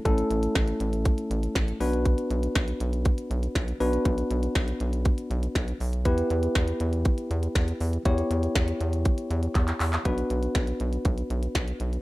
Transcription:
<<
  \new Staff \with { instrumentName = "Tine electric piano" } { \time 4/4 \key b \minor \tempo 4 = 120 <a cis' e' a'>2.~ <a cis' e' a'>8 <b d' fis' b'>8~ | <b d' fis' b'>2.~ <b d' fis' b'>8 <b d' fis' b'>8~ | <b d' fis' b'>2.~ <b d' fis' b'>8 r8 | <b e' g' b'>1 |
<b e' g' cis''>1 | <b d' fis' b'>1 | }
  \new Staff \with { instrumentName = "Analog synth bass" } { \clef bass \time 4/4 \key b \minor a,,8 a,,8 a,,8 a,,8. r16 a,,8 a,,8 b,,8~ | b,,8 b,,8 b,,8 b,,8. r16 b,,8 b,,8 b,,8 | b,,8 b,,8 b,,8 b,,8. r16 b,,8 b,,8 b,,8 | e,8 e,8 e,8 e,8. r16 e,8 e,8 e,8 |
e,8 e,8 e,8 e,8. r16 e,8 e,8 e,8 | b,,8 b,,8 b,,8 b,,8 b,,8 b,,8 b,,8 b,,8 | }
  \new DrumStaff \with { instrumentName = "Drums" } \drummode { \time 4/4 <hh bd>16 hh16 hh16 hh16 <hh bd sn>16 hh16 hh16 hh16 <hh bd>16 hh16 hh16 hh16 <hh bd sn>16 hh16 hho16 hh16 | <hh bd>16 hh16 hh16 hh16 <hh bd sn>16 hh16 hh16 hh16 <hh bd>16 hh16 hh16 hh16 <hh bd sn>16 hh16 hho16 hh16 | <hh bd>16 hh16 hh16 hh16 <hh bd sn>16 hh16 hh16 hh16 <hh bd>16 hh16 hh16 hh16 <hh bd sn>16 hh16 hho16 hh16 | <hh bd>16 hh16 hh16 hh16 <hh bd sn>16 hh16 hh16 hh16 <hh bd>16 hh16 hh16 hh16 <hh bd sn>16 hh16 hho16 hh16 |
<hh bd>16 hh16 hh16 hh16 <hh bd sn>16 hh16 hh16 hh16 <hh bd>16 hh16 hh16 hh16 <hc hh bd>16 <hc hh>16 <hc hho>16 <hc hh>16 | <hh bd>16 hh16 hh16 hh16 <hh bd sn>16 hh16 hh16 hh16 <hh bd>16 hh16 hh16 hh16 <hh bd sn>16 hh16 hh16 hh16 | }
>>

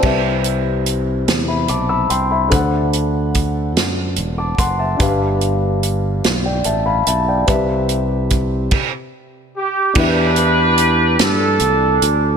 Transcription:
<<
  \new Staff \with { instrumentName = "Grand piano" } { \time 6/8 \key c \major \tempo 4. = 48 << { <d'' g''>16 r4. <e'' b''>16 <a'' d'''>16 <b'' e'''>16 <g'' c'''>16 <e'' b''>16~ | <e'' b''>16 r2 <a'' d'''>16 <fis'' c'''>16 <e'' a''>16~ | <e'' a''>16 r4. <d'' g''>16 <e'' a''>16 <f'' b''>16 <e'' a''>16 <d'' g''>16~ | <d'' g''>16 r2 r8. |
r2. | } \\ { <c' g' b' e''>2. | <d' a' c'' fis''>2. | <d' g' b' f''>2. | <c' g' b' e''>4. r4. |
<d' g' b' e''>2. | } >> }
  \new Staff \with { instrumentName = "Grand piano" } { \clef bass \time 6/8 \key c \major c4. r4. | d4. r4. | g,4. r4. | c4. r4. |
e4. r4. | }
  \new Staff \with { instrumentName = "Horn section" } { \time 6/8 \key c \major << { r2. | r2. | r2. | r2 r8 g'8 |
b'4. a'4 r8 | } \\ { r2. | r2. | r2. | r2. |
<d' g'>4. d'4. | } >> }
  \new Staff \with { instrumentName = "Fingered electric bass" } { \clef bass \time 6/8 \key c \major c,4. e,8 b,,8 c,8 | d,4. fis,8 e,,8 fis,,8 | g,,4. b,,8 a,,8 b,,8 | c,4. r4. |
e,4. g,8 c,8 d,8 | }
  \new DrumStaff \with { instrumentName = "Drums" } \drummode { \time 6/8 <cymc bd>8 hh8 hh8 <hh sn>8 hh8 hh8 | <hh bd>8 hh8 <hh bd>8 <hh sn>8 hh8 <hh bd>8 | <hh bd>8 hh8 hh8 <hh sn>8 hh8 hh8 | <hh bd>8 hh8 <hh bd>8 <cymc bd>4. |
<cymc bd>8 hh8 hh8 <hh sn>8 hh8 hh8 | }
>>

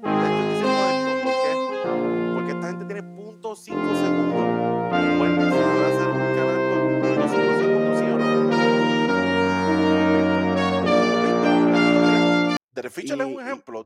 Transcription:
<<
  \new Staff \with { instrumentName = "Trumpet section" } { \time 3/4 \key bes \mixolydian \tempo 4 = 101 aes'4 c''4 c''8. aes'16 | f'2~ f'8 r8 | f'4 bes'4 f''8. f''16 | c''4 c''4. c''16 d''16 |
bes'8 ees''4 ees''8 bes'4 | bes'2~ bes'8 des''16 des''16 | d''4 g''8 f''8 f''8. d''16 | }
  \new Staff \with { instrumentName = "French horn section" } { \time 3/4 \key bes \mixolydian aes4 c'4 c'8. aes16 | f2~ f8 r8 | d'4 f'4 d'4 | ees'4 g'8 f'8 ees'4 |
g'4 bes'8 g'8 f'8 ees'8 | des'4 ees'2 | d'8 f'8 d'2 | }
  \new Staff \with { instrumentName = "Trombone section" } { \clef bass \time 3/4 \key bes \mixolydian << { c'8 r2 r8 | bes8 r2 r8 | f,4 bes,4 f8. f16 | c4 c4. c16 d16 |
g2. | bes2.~ | bes2. | } \\ { ees8 r2 r8 | d8 r2 r8 | r2. | r2. |
f2. | ges2. | f2. | } >> }
  \new Staff \with { instrumentName = "Tuba" } { \clef bass \time 3/4 \key bes \mixolydian aes,,4 r2 | bes,,4 r2 | f,,4 bes,,4 f,8. f,16 | c,4 c,4. c,16 d,16 |
ees,2. | ges,2. | bes,,2. | }
>>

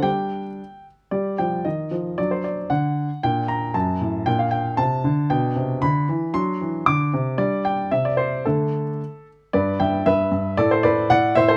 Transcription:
<<
  \new Staff \with { instrumentName = "Grand piano" } { \time 2/4 \key c \lydian \tempo 4 = 115 << { g''4. r8 | \key g \minor d''8 g''8 ees''4 | d''16 c''16 d''8 fis''4 | g''8 bes''8 a''4 |
g''16 f''16 g''8 a''4 | \key g \major g''4 b''4 | c'''4 d'''8 r8 | d''8 g''8 e''16 d''16 c''8 |
a'4. r8 | <b' d''>8 <e'' g''>8 <b' e''>4 | <a' d''>16 <a' c''>16 <b' d''>8 <d'' fis''>8 <c'' e''>16 <a' c''>16 | } \\ { r2 | g'4 r4 | d'2 | d'4 r4 |
d'2 | d'2 | d'2 | d'4 r4 |
r2 | r2 | r2 | } >> }
  \new Staff \with { instrumentName = "Grand piano" } { \clef bass \time 2/4 \key c \lydian <g d' g'>4 r4 | \key g \minor g8 f8 ees8 f8 | fis4 d4 | bes,4 fis,8 a,8 |
bes,4 c8 d8 | \key g \major b,8 c8 d8 e8 | fis8 e8 d8 c8 | g4 c4 |
<d a d'>4 r4 | g,8 g,8 g,8 g,8 | a,8 a,8 a,8 a,8 | }
>>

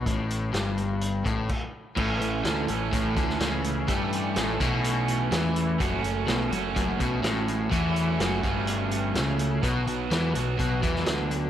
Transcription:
<<
  \new Staff \with { instrumentName = "Overdriven electric guitar" } { \time 4/4 \key a \mixolydian \tempo 4 = 125 r1 | <e a cis'>4. <e a cis'>2~ <e a cis'>8 | <e a cis'>4. <e a cis'>2~ <e a cis'>8 | <a cis' fis'>4. <a cis' fis'>2~ <a cis' fis'>8 |
<a cis' fis'>4. <a cis' fis'>2~ <a cis' fis'>8 | <fis b fis'>4. <fis b fis'>2~ <fis b fis'>8 | }
  \new Staff \with { instrumentName = "Overdriven electric guitar" } { \clef bass \time 4/4 \key a \mixolydian a,4 g,4. a,8 r4 | a,8 a,8 d8 a,8 a,8 d8 cis4 | g4 a,8 b,4. e4 | fis,8 fis,8 b,8 fis,8 fis,8 b,8 a,4 |
e4 fis,8 g,4. cis4 | b,8 b,8 e8 b,8 b,8 e8 d4 | }
  \new Staff \with { instrumentName = "Picked electric bass" } { \clef bass \time 4/4 \key a \mixolydian a,,4 g,,4. a,,8 r4 | a,,8 a,,8 d,8 a,,8 a,,8 d,8 cis,4 | g,4 a,,8 b,,4. e,4 | fis,,8 fis,,8 b,,8 fis,,8 fis,,8 b,,8 a,,4 |
e,4 fis,,8 g,,4. cis,4 | b,,8 b,,8 e,8 b,,8 b,,8 e,8 d,4 | }
  \new DrumStaff \with { instrumentName = "Drums" } \drummode { \time 4/4 <hh bd>8 hh8 <hh sn>8 hh8 hh8 <hh bd>8 <cymc bd>4 | <cymc bd>8 hh8 <hh sn>8 hh8 <hh bd>8 <hh bd>16 sn16 <hh sn>8 hh8 | <hh bd>8 hh8 <hh sn>8 <hh bd>8 hh8 hh8 <hh sn>8 hh8 | <hh bd>8 hh8 <hh sn>8 hh8 <hh bd>8 <hh bd>8 <hh sn>8 hh8 |
<hh bd>8 hh8 <hh sn>8 <hh bd>8 hh8 hh8 <hh sn>8 hh8 | <hh bd>8 hh8 <hh sn>8 hh8 <hh bd>8 <hh bd>16 sn16 <hh sn>8 hh8 | }
>>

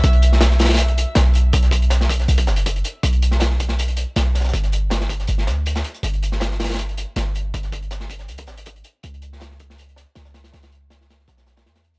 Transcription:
<<
  \new Staff \with { instrumentName = "808-style bass" } { \clef bass \time 4/4 \key b \minor \tempo 4 = 160 b,,2~ b,,8. r16 b,,4 | b,,2 b,,8 fis,,4 r8 | b,,2~ b,,8. r16 b,,4 | g,,2 g,,8 d,4 r8 |
g,,2~ g,,8. r16 g,,4 | g,,2 cis,8 gis,,4 r8 | cis,2~ cis,8. r16 cis,4 | cis,2 b,,4 e,8. b,,16 | }
  \new DrumStaff \with { instrumentName = "Drums" } \drummode { \time 4/4 <hh bd>16 hh16 hh16 sn16 <hh sn>16 sn16 <hh sn>32 <hh sn>32 <hh sn>32 <hh sn>32 hh16 hh16 hh8 <hh sn>8 hh8 | <hh bd>16 <hh sn>16 <hh bd>16 hh16 <hh sn>16 sn16 <hh bd>16 <hh sn>16 hh16 <hh bd>16 <hh sn>16 hh16 <hh bd>16 hh16 hh8 | <hh bd>16 hh16 hh16 sn16 <hh sn>16 sn16 <hh bd>16 sn16 hh16 hh16 hh8 <hh sn>8 <hh sn>32 <hh sn>32 <hh sn>32 <hh sn>32 | <hh bd>16 <hh sn>16 hh8 <hh sn>16 sn16 <hh bd>16 <hh sn>16 hh16 sn16 <hh sn>8 hh16 <hh sn>16 hh16 hh16 |
<hh bd>16 hh16 hh16 sn16 <hh sn>16 sn16 <hh sn>32 <hh sn>32 <hh sn>32 <hh sn>32 hh16 hh16 hh8 <hh sn>8 hh8 | <hh bd>16 <hh sn>16 <hh bd>16 hh16 <hh sn>16 sn16 <hh bd>16 <hh sn>16 hh16 <hh bd>16 <hh sn>16 hh16 <hh bd>16 hh16 hh8 | <hh bd>16 hh16 hh16 sn16 <hh sn>16 sn16 <hh bd>16 sn16 hh16 hh16 <hh sn>8 <hh sn>16 <hh sn>16 <hh sn>16 <hh sn>16 | <hh sn>16 <hh sn>16 hh8 <hh sn>16 sn16 <hh sn>16 sn16 <hh bd sn>16 <hh sn>16 <hh sn>16 <hh sn>16 <hh sn>16 <hh sn>16 hh16 hh16 | }
>>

